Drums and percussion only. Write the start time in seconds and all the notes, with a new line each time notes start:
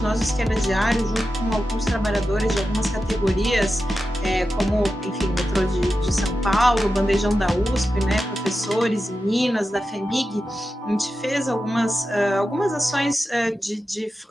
0.21 kick, snare
0.29 closed hi-hat
0.46 kick
0.56 snare
0.64 closed hi-hat
0.82 closed hi-hat
0.92 snare
0.99 closed hi-hat
1.17 clap, snare
1.35 closed hi-hat
1.52 snare
1.70 closed hi-hat
1.87 kick, snare
2.05 closed hi-hat
2.15 snare
2.23 closed hi-hat
2.40 closed hi-hat
2.50 snare
2.57 clap
2.75 closed hi-hat
2.85 snare
3.02 kick
3.10 snare, closed hi-hat
3.27 kick, snare
3.45 closed hi-hat
3.62 snare, closed hi-hat
3.80 closed hi-hat
3.90 snare
3.97 clap
4.15 closed hi-hat
4.25 snare
4.50 closed hi-hat
4.60 snare
4.68 kick
4.85 snare, closed hi-hat
5.03 closed hi-hat
5.20 snare, closed hi-hat
5.38 clap
5.55 snare, closed hi-hat
5.83 kick, snare
5.90 closed hi-hat
6.08 kick
6.18 snare
6.26 closed hi-hat
6.43 closed hi-hat
6.53 snare
6.61 closed hi-hat
6.78 clap, snare
6.96 closed hi-hat
7.13 snare
7.31 closed hi-hat
7.48 kick, snare
7.66 closed hi-hat
7.76 snare
7.84 closed hi-hat
8.01 closed hi-hat
8.11 snare
8.19 clap
8.36 closed hi-hat
8.46 snare
8.64 cross-stick
8.71 cross-stick, closed hi-hat
8.81 cross-stick
9.06 closed hi-hat
9.41 closed hi-hat
9.76 closed hi-hat
10.11 closed hi-hat
10.46 closed hi-hat
10.64 closed hi-hat
10.82 closed hi-hat
11.17 closed hi-hat
11.52 closed hi-hat
11.87 closed hi-hat
12.04 closed hi-hat
12.22 closed hi-hat
12.57 closed hi-hat
12.92 closed hi-hat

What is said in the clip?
Nós, Esquerda Diário, junto com alguns trabalhadores de algumas categorias, é, como, enfim, metrô de, de, São Paulo, bandejão da USP, né, professores em Minas, da FEMIG, a gente fez algumas, uh, algumas ações uh, de, de,